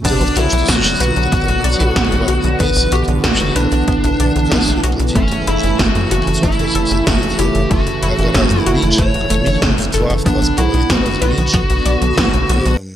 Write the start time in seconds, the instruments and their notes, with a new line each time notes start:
0.05 analog synth bass B1, analog synth pad D3 F#3 B3, synth arpeggio sound B3, lead electric guitar D4, kick, closed hi-hat, crash
0.20 analog synth bass B1, closed hi-hat
0.36 analog synth bass B1, lead electric guitar E4, synth arpeggio sound F#4, closed hi-hat
0.53 analog synth bass B1, closed hi-hat
0.68 analog synth bass B1, synth arpeggio sound B3, lead electric guitar F#4, kick, snare, closed hi-hat
0.84 analog synth bass F#1, closed hi-hat
1.00 analog synth bass B1, lead electric guitar F#4, synth arpeggio sound B4, closed hi-hat
1.16 analog synth bass B1, closed hi-hat
1.32 analog synth bass B1, synth arpeggio sound B3, kick, closed hi-hat
1.48 analog synth bass B1, closed hi-hat
1.64 analog synth bass B1, synth arpeggio sound D5, closed hi-hat
1.80 analog synth bass B1, closed hi-hat
1.96 analog synth bass B1, synth arpeggio sound B3, kick, snare, closed hi-hat
2.12 analog synth bass B1, closed hi-hat
2.28 analog synth bass B1, synth arpeggio sound F#4, closed hi-hat
2.44 analog synth bass B1, closed hi-hat
2.60 analog synth bass B1, analog synth pad E3, synth arpeggio sound B3, lead electric guitar B4, kick, closed hi-hat
2.76 analog synth bass B1, closed hi-hat
2.92 analog synth bass B1, synth arpeggio sound F#4, lead electric guitar G4, closed hi-hat
3.08 analog synth bass B1, closed hi-hat
3.24 analog synth bass B1, synth arpeggio sound B3, lead electric guitar F#4, kick, snare, closed hi-hat
3.40 analog synth bass F#1, closed hi-hat
3.56 analog synth bass B1, lead electric guitar D4, synth arpeggio sound B4, closed hi-hat
3.72 analog synth bass B1, closed hi-hat
3.88 analog synth bass B1, synth arpeggio sound B3, kick, closed hi-hat
4.04 analog synth bass B1, closed hi-hat
4.20 analog synth bass B1, synth arpeggio sound D5, closed hi-hat
4.36 analog synth bass B1, closed hi-hat
4.52 analog synth bass B1, synth arpeggio sound B3, kick, snare, closed hi-hat
4.68 analog synth bass B1, closed hi-hat
4.84 analog synth bass B1, synth arpeggio sound F#4, closed hi-hat
5.00 analog synth bass B1, closed hi-hat
5.15 analog synth bass F#1, analog synth pad C#3 A3, synth arpeggio sound A3, lead electric guitar C#4, kick, closed hi-hat
5.31 analog synth bass F#1, closed hi-hat
5.47 analog synth bass F#1, synth arpeggio sound E4, lead electric guitar E4, closed hi-hat
5.63 analog synth bass F#1, closed hi-hat
5.79 analog synth bass F#1, synth arpeggio sound A3, lead electric guitar F#4, kick, snare, closed hi-hat
5.95 analog synth bass F#2, closed hi-hat
6.11 analog synth bass F#1, synth arpeggio sound F#4, lead electric guitar F#4, closed hi-hat
6.27 analog synth bass F#1, closed hi-hat
6.43 analog synth bass F#1, synth arpeggio sound A3, lead electric guitar E4, kick, closed hi-hat
6.59 analog synth bass F#1, closed hi-hat
6.75 analog synth bass F#1, synth arpeggio sound A4, closed hi-hat
6.91 analog synth bass F#1, closed hi-hat
7.07 analog synth bass F#1, synth arpeggio sound A3, lead electric guitar F#4, kick, snare, closed hi-hat
7.23 analog synth bass F#1, closed hi-hat
7.39 analog synth bass F#1, synth arpeggio sound E4, lead electric guitar G4, closed hi-hat
7.55 analog synth bass F#1, closed hi-hat
7.71 analog synth bass F#1, synth arpeggio sound A3, lead electric guitar F#4, kick, closed hi-hat
7.87 analog synth bass F#1, closed hi-hat
8.03 analog synth bass F#1, synth arpeggio sound E4, closed hi-hat
8.19 analog synth bass F#1, closed hi-hat
8.34 analog synth bass F#1, synth arpeggio sound A3, kick, snare, closed hi-hat
8.51 analog synth bass F#2, closed hi-hat
8.60 lead electric guitar E4
8.66 analog synth bass F#1, synth arpeggio sound F#4, closed hi-hat
8.82 analog synth bass F#1, closed hi-hat
8.98 analog synth bass F#1, synth arpeggio sound A3, lead electric guitar C#5, kick, closed hi-hat
9.14 analog synth bass F#1, closed hi-hat
9.30 analog synth bass F#1, synth arpeggio sound A3, closed hi-hat
9.46 analog synth bass F#1, closed hi-hat
9.62 analog synth bass F#1, synth arpeggio sound C#5, kick, snare, closed hi-hat
9.78 analog synth bass F#1, closed hi-hat
9.94 analog synth bass F#1, synth arpeggio sound A4, closed hi-hat
10.10 analog synth bass F#1, closed hi-hat
10.26 analog synth bass B1, analog synth pad D3 B3, synth arpeggio sound B3, lead electric guitar D4, kick, closed hi-hat
10.42 analog synth bass B1, closed hi-hat
10.58 analog synth bass B1, lead electric guitar E4, synth arpeggio sound F#4, closed hi-hat
10.74 analog synth bass B1, closed hi-hat
10.90 analog synth bass B1, synth arpeggio sound B3, lead electric guitar F#4, kick, snare, closed hi-hat
11.06 analog synth bass F#1, closed hi-hat
11.22 analog synth bass B1, lead electric guitar F#4, synth arpeggio sound B4, closed hi-hat
11.38 analog synth bass B1, closed hi-hat
11.54 analog synth bass B1, synth arpeggio sound B3, kick, closed hi-hat
11.70 analog synth bass B1, closed hi-hat
11.86 analog synth bass B1, synth arpeggio sound D5, closed hi-hat
12.02 analog synth bass B1, closed hi-hat
12.18 analog synth bass B1, synth arpeggio sound B3, kick, snare, closed hi-hat
12.34 analog synth bass B1, closed hi-hat
12.49 analog synth bass B1, synth arpeggio sound F#4, closed hi-hat
12.66 analog synth bass B1, closed hi-hat